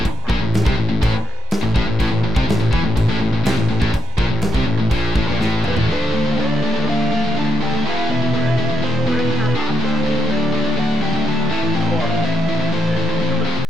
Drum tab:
CC |x---x---x---x---|x---x---x---x---|x---x---x-------|----------------|
SD |----o-------o---|----o-------o---|----o-------o---|----------------|
T2 |----------------|----------------|--------------o-|----------------|
FT |----------------|----------------|---------------o|----------------|
BD |o-o--o--o-----o-|o--o--o-o------o|o-o--o--o-o-----|----------------|

CC |----------------|----------------|----------------|
SD |----------------|----------------|----------------|
T2 |----------------|----------------|----------------|
FT |----------------|----------------|----------------|
BD |----------------|----------------|----------------|